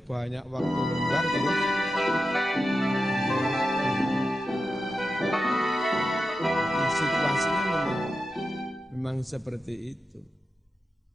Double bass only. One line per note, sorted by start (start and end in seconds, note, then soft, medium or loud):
0.60 1.30 E2 medium
1.34 2.04 B1 medium
2.07 2.28 E2 medium
2.56 3.24 C2 medium
3.29 3.97 G1 medium
4.01 4.21 C2 medium
4.49 5.17 B1 medium
5.22 5.41 B1 medium
5.45 5.65 B1 medium
5.93 6.13 F#1 medium
6.41 7.09 E2 medium
7.13 7.83 B1 medium
7.87 8.07 B1 medium
8.36 8.56 E2 soft